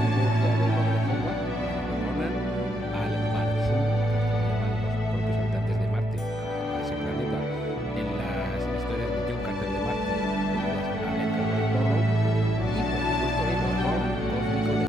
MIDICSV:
0, 0, Header, 1, 7, 480
1, 0, Start_track
1, 0, Key_signature, 2, "major"
1, 0, Tempo, 793651
1, 1149, Tempo, 891530
1, 1641, Time_signature, 4, 2, 24, 8
1, 2109, Tempo, 832178
1, 3549, Tempo, 808625
1, 5469, Tempo, 777202
1, 6909, Tempo, 843882
1, 7389, Tempo, 805369
1, 8748, End_track
2, 0, Start_track
2, 0, Title_t, "Violin section"
2, 0, Program_c, 0, 48
2, 0, Note_on_c, 0, 81, 78
2, 418, Note_on_c, 0, 79, 65
2, 419, Note_off_c, 0, 81, 0
2, 652, Note_on_c, 0, 78, 59
2, 654, Note_off_c, 0, 79, 0
2, 888, Note_on_c, 0, 76, 59
2, 896, Note_off_c, 0, 78, 0
2, 1138, Note_off_c, 0, 76, 0
2, 1143, Note_on_c, 0, 74, 52
2, 1629, Note_off_c, 0, 74, 0
2, 1634, Note_on_c, 0, 79, 66
2, 2099, Note_on_c, 0, 78, 48
2, 2105, Note_off_c, 0, 79, 0
2, 3056, Note_off_c, 0, 78, 0
2, 3540, Note_on_c, 0, 79, 56
2, 4236, Note_off_c, 0, 79, 0
2, 4261, Note_on_c, 0, 78, 44
2, 4497, Note_off_c, 0, 78, 0
2, 4499, Note_on_c, 0, 76, 50
2, 4978, Note_off_c, 0, 76, 0
2, 4981, Note_on_c, 0, 74, 56
2, 5461, Note_on_c, 0, 81, 76
2, 5471, Note_off_c, 0, 74, 0
2, 6167, Note_off_c, 0, 81, 0
2, 6187, Note_on_c, 0, 79, 56
2, 6426, Note_off_c, 0, 79, 0
2, 6427, Note_on_c, 0, 78, 63
2, 6911, Note_off_c, 0, 78, 0
2, 6919, Note_on_c, 0, 76, 66
2, 7395, Note_off_c, 0, 76, 0
2, 7406, Note_on_c, 0, 81, 96
2, 8092, Note_off_c, 0, 81, 0
2, 8109, Note_on_c, 0, 79, 67
2, 8338, Note_on_c, 0, 78, 72
2, 8343, Note_off_c, 0, 79, 0
2, 8748, Note_off_c, 0, 78, 0
2, 8748, End_track
3, 0, Start_track
3, 0, Title_t, "Violin section"
3, 0, Program_c, 1, 48
3, 0, Note_on_c, 1, 61, 46
3, 0, Note_on_c, 1, 73, 43
3, 171, Note_off_c, 1, 73, 0
3, 178, Note_on_c, 1, 73, 44
3, 641, Note_off_c, 1, 73, 0
3, 644, Note_off_c, 1, 61, 0
3, 647, Note_on_c, 1, 66, 43
3, 651, Note_on_c, 1, 74, 45
3, 1143, Note_on_c, 1, 71, 42
3, 1147, Note_off_c, 1, 74, 0
3, 1637, Note_on_c, 1, 74, 39
3, 1638, Note_off_c, 1, 66, 0
3, 1639, Note_off_c, 1, 71, 0
3, 1641, Note_on_c, 1, 69, 37
3, 2561, Note_off_c, 1, 74, 0
3, 2563, Note_off_c, 1, 69, 0
3, 2575, Note_on_c, 1, 76, 38
3, 2581, Note_on_c, 1, 69, 35
3, 3412, Note_off_c, 1, 69, 0
3, 3426, Note_off_c, 1, 76, 0
3, 3536, Note_on_c, 1, 74, 31
3, 3537, Note_on_c, 1, 71, 34
3, 3769, Note_off_c, 1, 71, 0
3, 3788, Note_on_c, 1, 69, 38
3, 4022, Note_off_c, 1, 69, 0
3, 4029, Note_on_c, 1, 69, 36
3, 4259, Note_off_c, 1, 69, 0
3, 4263, Note_on_c, 1, 71, 41
3, 4468, Note_off_c, 1, 74, 0
3, 4494, Note_off_c, 1, 71, 0
3, 4501, Note_on_c, 1, 71, 40
3, 4504, Note_on_c, 1, 74, 37
3, 4971, Note_off_c, 1, 74, 0
3, 4984, Note_on_c, 1, 74, 40
3, 5451, Note_off_c, 1, 71, 0
3, 5480, Note_on_c, 1, 71, 44
3, 5932, Note_off_c, 1, 74, 0
3, 5960, Note_on_c, 1, 76, 45
3, 6411, Note_off_c, 1, 71, 0
3, 6426, Note_off_c, 1, 76, 0
3, 6431, Note_on_c, 1, 69, 51
3, 6433, Note_on_c, 1, 76, 50
3, 6663, Note_off_c, 1, 69, 0
3, 6671, Note_on_c, 1, 67, 46
3, 6913, Note_off_c, 1, 67, 0
3, 6918, Note_on_c, 1, 69, 54
3, 7375, Note_off_c, 1, 76, 0
3, 7394, Note_off_c, 1, 69, 0
3, 7397, Note_on_c, 1, 74, 44
3, 7402, Note_on_c, 1, 66, 55
3, 7626, Note_on_c, 1, 64, 53
3, 7631, Note_off_c, 1, 66, 0
3, 7861, Note_off_c, 1, 64, 0
3, 7869, Note_on_c, 1, 66, 48
3, 8322, Note_off_c, 1, 74, 0
3, 8340, Note_off_c, 1, 66, 0
3, 8348, Note_on_c, 1, 74, 44
3, 8351, Note_on_c, 1, 66, 49
3, 8748, Note_off_c, 1, 66, 0
3, 8748, Note_off_c, 1, 74, 0
3, 8748, End_track
4, 0, Start_track
4, 0, Title_t, "Viola section"
4, 0, Program_c, 2, 48
4, 0, Note_on_c, 2, 62, 54
4, 0, Note_on_c, 2, 66, 43
4, 183, Note_off_c, 2, 62, 0
4, 185, Note_on_c, 2, 64, 51
4, 186, Note_off_c, 2, 66, 0
4, 186, Note_on_c, 2, 61, 47
4, 407, Note_off_c, 2, 64, 0
4, 414, Note_on_c, 2, 64, 52
4, 647, Note_off_c, 2, 64, 0
4, 650, Note_on_c, 2, 59, 44
4, 651, Note_on_c, 2, 62, 43
4, 654, Note_off_c, 2, 61, 0
4, 1146, Note_off_c, 2, 59, 0
4, 1148, Note_on_c, 2, 57, 43
4, 1388, Note_on_c, 2, 55, 38
4, 1389, Note_off_c, 2, 57, 0
4, 1621, Note_off_c, 2, 62, 0
4, 1638, Note_on_c, 2, 62, 40
4, 1640, Note_off_c, 2, 55, 0
4, 1640, Note_on_c, 2, 54, 36
4, 2053, Note_off_c, 2, 62, 0
4, 2063, Note_off_c, 2, 54, 0
4, 2106, Note_on_c, 2, 59, 59
4, 2796, Note_off_c, 2, 59, 0
4, 2826, Note_on_c, 2, 57, 44
4, 3064, Note_off_c, 2, 57, 0
4, 3066, Note_on_c, 2, 55, 34
4, 3549, Note_on_c, 2, 59, 36
4, 3550, Note_on_c, 2, 62, 32
4, 3551, Note_off_c, 2, 55, 0
4, 4008, Note_off_c, 2, 59, 0
4, 4008, Note_off_c, 2, 62, 0
4, 4032, Note_on_c, 2, 57, 40
4, 4033, Note_on_c, 2, 64, 37
4, 4499, Note_off_c, 2, 57, 0
4, 4500, Note_off_c, 2, 64, 0
4, 4503, Note_on_c, 2, 62, 42
4, 4505, Note_on_c, 2, 59, 38
4, 4740, Note_off_c, 2, 62, 0
4, 4742, Note_on_c, 2, 61, 47
4, 4975, Note_off_c, 2, 61, 0
4, 4976, Note_off_c, 2, 59, 0
4, 4982, Note_on_c, 2, 62, 39
4, 4983, Note_on_c, 2, 59, 39
4, 5222, Note_off_c, 2, 59, 0
4, 5226, Note_on_c, 2, 54, 38
4, 5457, Note_off_c, 2, 62, 0
4, 5464, Note_on_c, 2, 62, 48
4, 5468, Note_on_c, 2, 55, 40
4, 5471, Note_off_c, 2, 54, 0
4, 5710, Note_on_c, 2, 57, 46
4, 5712, Note_off_c, 2, 55, 0
4, 5943, Note_off_c, 2, 57, 0
4, 5943, Note_on_c, 2, 55, 50
4, 6178, Note_on_c, 2, 59, 48
4, 6183, Note_off_c, 2, 55, 0
4, 6403, Note_off_c, 2, 62, 0
4, 6421, Note_off_c, 2, 59, 0
4, 6421, Note_on_c, 2, 61, 45
4, 6422, Note_on_c, 2, 57, 54
4, 6898, Note_off_c, 2, 61, 0
4, 6907, Note_on_c, 2, 61, 47
4, 6908, Note_off_c, 2, 57, 0
4, 6910, Note_on_c, 2, 55, 45
4, 7143, Note_off_c, 2, 61, 0
4, 7145, Note_on_c, 2, 64, 50
4, 7383, Note_off_c, 2, 64, 0
4, 7384, Note_on_c, 2, 62, 52
4, 7388, Note_on_c, 2, 54, 48
4, 7390, Note_off_c, 2, 55, 0
4, 7850, Note_off_c, 2, 54, 0
4, 7854, Note_off_c, 2, 62, 0
4, 7857, Note_on_c, 2, 54, 54
4, 7861, Note_on_c, 2, 62, 52
4, 8090, Note_off_c, 2, 54, 0
4, 8095, Note_on_c, 2, 55, 60
4, 8327, Note_off_c, 2, 62, 0
4, 8336, Note_off_c, 2, 55, 0
4, 8347, Note_on_c, 2, 57, 51
4, 8351, Note_on_c, 2, 61, 49
4, 8588, Note_on_c, 2, 62, 48
4, 8590, Note_off_c, 2, 61, 0
4, 8748, Note_off_c, 2, 57, 0
4, 8748, Note_off_c, 2, 62, 0
4, 8748, End_track
5, 0, Start_track
5, 0, Title_t, "Cello section"
5, 0, Program_c, 3, 48
5, 0, Note_on_c, 3, 45, 52
5, 635, Note_off_c, 3, 45, 0
5, 651, Note_on_c, 3, 47, 47
5, 1636, Note_on_c, 3, 45, 47
5, 1640, Note_off_c, 3, 47, 0
5, 3404, Note_off_c, 3, 45, 0
5, 3553, Note_on_c, 3, 50, 39
5, 4477, Note_off_c, 3, 50, 0
5, 4496, Note_on_c, 3, 47, 42
5, 5468, Note_off_c, 3, 47, 0
5, 5472, Note_on_c, 3, 43, 44
5, 6426, Note_off_c, 3, 43, 0
5, 6429, Note_on_c, 3, 45, 57
5, 7373, Note_off_c, 3, 45, 0
5, 7394, Note_on_c, 3, 47, 59
5, 8321, Note_off_c, 3, 47, 0
5, 8337, Note_on_c, 3, 45, 60
5, 8748, Note_off_c, 3, 45, 0
5, 8748, End_track
6, 0, Start_track
6, 0, Title_t, "Double bass section"
6, 0, Program_c, 4, 48
6, 0, Note_on_c, 4, 33, 49
6, 634, Note_off_c, 4, 33, 0
6, 654, Note_on_c, 4, 35, 49
6, 1633, Note_on_c, 4, 33, 42
6, 1641, Note_off_c, 4, 35, 0
6, 3403, Note_off_c, 4, 33, 0
6, 3552, Note_on_c, 4, 38, 41
6, 4477, Note_off_c, 4, 38, 0
6, 4494, Note_on_c, 4, 35, 39
6, 5468, Note_off_c, 4, 35, 0
6, 5473, Note_on_c, 4, 31, 47
6, 6427, Note_off_c, 4, 31, 0
6, 6432, Note_on_c, 4, 33, 56
6, 7375, Note_off_c, 4, 33, 0
6, 7390, Note_on_c, 4, 35, 59
6, 8319, Note_off_c, 4, 35, 0
6, 8340, Note_on_c, 4, 33, 54
6, 8748, Note_off_c, 4, 33, 0
6, 8748, End_track
7, 0, Start_track
7, 0, Title_t, "Drums"
7, 3549, Note_on_c, 9, 81, 29
7, 3608, Note_off_c, 9, 81, 0
7, 8748, End_track
0, 0, End_of_file